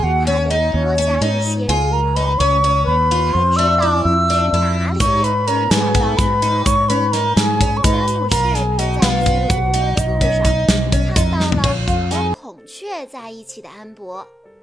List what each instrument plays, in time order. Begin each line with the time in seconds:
Already playing: twelve-string acoustic guitar F4
0.03 fretless electric bass D#2, flugelhorn F#4, flute F#5
0.27 twelve-string acoustic guitar C#4, flugelhorn C#4, flute C#5
0.50 flugelhorn D#4, twelve-string acoustic guitar D#4, flute D#5
0.74 fretless electric bass D#2, flugelhorn C#4, flute C#5
0.98 twelve-string acoustic guitar C#4
1.21 fretless electric bass G#2, twelve-string acoustic guitar D#4
1.68 fretless electric bass C#2, twelve-string acoustic guitar F4, flugelhorn G#4, flute G#5
1.91 flugelhorn A#4, flute A#5
2.15 twelve-string acoustic guitar D#4, flugelhorn B4, flute B5
2.37 fretless electric bass C#2, twelve-string acoustic guitar C#4, flugelhorn C#5, flute C#6
2.64 twelve-string acoustic guitar C#4
2.84 fretless electric bass D#2, flugelhorn B4, flute B5
3.11 twelve-string acoustic guitar F4
3.33 fretless electric bass F2, flugelhorn C5, flute C6
3.56 twelve-string acoustic guitar D4, flugelhorn E5, flute E6
3.81 twelve-string acoustic guitar E4, flugelhorn D5, flute D6
4.04 fretless electric bass F2, flugelhorn E5, flute E6
4.30 twelve-string acoustic guitar D4
4.53 fretless electric bass F2, twelve-string acoustic guitar E4
5.00 fretless electric bass G#2, twelve-string acoustic guitar D#4, flugelhorn C#5, flute C#6, kick, closed hi-hat, shaker
5.23 flugelhorn B4, flute B5, closed hi-hat
5.47 twelve-string acoustic guitar C#4, flugelhorn A#4, flute A#5, closed hi-hat
5.70 fretless electric bass G#2, twelve-string acoustic guitar B3, flugelhorn G#4, flute G#5, snare, closed hi-hat, shaker
5.95 twelve-string acoustic guitar B3, kick, closed hi-hat
6.17 fretless electric bass G#2, flugelhorn B4, flute B5, kick, snare, closed hi-hat, shaker
6.42 twelve-string acoustic guitar D#4, closed hi-hat
6.65 fretless electric bass G#2, flugelhorn C#5, flute C#6, kick, closed hi-hat, shaker
6.89 twelve-string acoustic guitar C#4, flugelhorn B4, flute B5, closed hi-hat
7.12 twelve-string acoustic guitar D#4, flugelhorn A#4, flute A#5, snare, closed hi-hat
7.36 fretless electric bass G#2, flugelhorn G#4, flute G#5, snare, closed hi-hat, shaker
7.61 twelve-string acoustic guitar C#4, kick, closed hi-hat
7.77 flugelhorn C#5, flute C#6
7.83 fretless electric bass G#2, twelve-string acoustic guitar D#4, flugelhorn B4, flute B5, kick, closed hi-hat, shaker
8.08 closed hi-hat
8.31 fretless electric bass B1, twelve-string acoustic guitar F4, flugelhorn A#4, flute A#5, kick, closed hi-hat, shaker
8.54 flugelhorn G#4, flute G#5, snare, closed hi-hat
8.78 twelve-string acoustic guitar D#4, flugelhorn F#4, flute F#5, closed hi-hat
9.02 fretless electric bass B1, twelve-string acoustic guitar B3, flugelhorn F4, flute F5, snare, closed hi-hat, shaker
9.26 twelve-string acoustic guitar B3, kick, closed hi-hat
9.49 fretless electric bass B1, flugelhorn F#4, flute F#5, kick, closed hi-hat, shaker
9.74 twelve-string acoustic guitar D#4, closed hi-hat
9.97 fretless electric bass B1, flugelhorn D#4, flute D#5, kick, closed hi-hat, shaker
10.21 twelve-string acoustic guitar C#4, kick, closed hi-hat
10.45 twelve-string acoustic guitar D#4, kick, closed hi-hat
10.68 fretless electric bass B1, snare, closed hi-hat, shaker
10.92 twelve-string acoustic guitar C#4, kick, closed hi-hat, shaker
11.16 fretless electric bass F2, twelve-string acoustic guitar D#4, kick, closed hi-hat, shaker
11.40 snare
11.52 floor tom
11.64 fretless electric bass A#1, flugelhorn C#4, twelve-string acoustic guitar F4, flute C#5, kick, crash
11.88 fretless electric bass F2, flugelhorn F4, flute F5, kick, closed hi-hat
12.11 twelve-string acoustic guitar D#4, flugelhorn G#4, flute G#5, snare, closed hi-hat